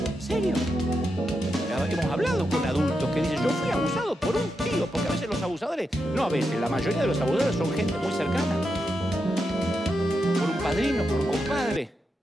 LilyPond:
<<
  \new Staff \with { instrumentName = "Tenor saxophone" } { \time 4/4 \key ais \phrygian \tempo 4 = 122 r1 | r4 b8 cis'16 dis'4 eis'8. cis'8 | r8 d'16 d'16 r16 d'16 d'16 r16 d'16 d'16 r16 d'16 r4 | \key ees \major c'4 bes8 d'4 c'8 d'4 |
f'4 ees'8 fes'4 ees'8 fes'4 | g'4 f'8 aes'4 g'8 aes'4 | }
  \new Staff \with { instrumentName = "Tonewheel organ" } { \time 4/4 \key ais \phrygian << { r2. cis''8 gis''8 | r1 | r8 <eis gis ais>16 <eis gis ais>16 r16 <eis gis ais>16 <eis gis ais>16 r16 <eis gis ais>16 <eis gis ais>16 r16 <eis gis ais>16 r4 | \key ees \major r1 |
r1 | r1 | } \\ { r8 <e gis b dis'>8. <e gis b fis'>8. r16 <e gis ais cis'>8. <e gis ais dis'>8. r16 | <dis eis ais cis'>8. r16 <dis eis ais cis'>8. <dis eis ais cis'>8. r16 <dis eis ais cis'>8. <dis eis ais cis'>8 | r1 | r16 <f g bes d'>8. r16 <f g bes f'>8. r16 <f g bes c'>8. r16 <ees f g bes>8. |
r16 <g bes des' f'>8. r16 <g bes des' g'>8. r16 <aes bes des' fes'>8. r16 <aes bes des' fes'>8. | r16 <aes c' ees' g'>8. r16 <aes c' ees' g''>8. r16 <aes c' ees' f'>8. r16 <aes c' ees' g''>8. | } >> }
  \new Staff \with { instrumentName = "Fingered electric bass" } { \clef bass \time 4/4 \key ais \phrygian cis,16 cis,8. e,4 fis,16 r8 fis,16 r8 fis,16 r16 | b,,16 r16 fis,8 r16 fis,16 fis,16 r16 b,,8 r16 b,16 r16 b,,8. | r8 ais,,16 ais,,16 r16 ais,,16 ais,,16 r16 ais,,16 ais,,16 r16 ais,,16 r4 | \key ees \major ees,8 r16 ees8 r16 bes,,8. d,8 r16 bes,,8 r16 ges,16 |
g,8. f,8. g,16 r16 ges,16 ges,16 r16 ges8. ges,16 r16 | f,8 r16 f8 r16 c,8. ees,8 r16 c,8 r16 d,16 | }
  \new DrumStaff \with { instrumentName = "Drums" } \drummode { \time 4/4 <bd cymr>8 <hhp bd cymr>16 cymr16 <cymr sn>16 bd16 <hhp bd cymr>16 cymr16 cymr8 <hhp bd cymr>16 <cymr sn>16 <cymr sn>16 sn16 <hhp bd cymr sn>16 <cymr sn>16 | <bd cymr>8 <hhp bd cymr>16 cymr16 <cymr sn>16 <bd sn>16 <hhp bd cymr>16 cymr16 cymr8 <hhp bd cymr>16 cymr16 <cymr sn>8 <hhp bd cymr>16 <cymr sn>16 | r8 <bd sn>16 <bd sn>16 r16 <bd sn>16 <bd sn>8 <bd sn>16 <bd sn>8 <bd sn>16 r4 | <hhp bd cymr>8 <hhp cymr>16 cymr16 <hhp cymr sn>8 <hhp cymr>16 <bd cymr>16 <hhp cymr>8 <hhp cymr>16 cymr16 <hhp cymr sn>16 bd16 <hhp cymr sn>16 <cymr sn>16 |
<hhp bd cymr>16 sn16 <hhp cymr>8 <hhp cymr sn>8 <hhp cymr>16 <bd cymr sn>16 <hhp cymr>8 <hhp bd cymr>8 <hhp cymr sn>16 bd16 <hhp cymr sn>16 cymr16 | <hhp bd cymr>8 <hhp cymr>16 cymr16 <hhp cymr sn>8 <hhp cymr sn>16 <bd cymr>16 <hhp cymr>8 <hhp cymr>16 cymr16 <hhp cymr sn>16 bd16 <hhp cymr sn>16 <cymr sn>16 | }
>>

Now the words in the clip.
¿En serio? Hemos hablado con adultos que dicen, yo fui abusado por un tío, porque a veces los abusadores, no a veces, la mayoría de los abusadores son gente muy cercana, por un padrino, por un compadre,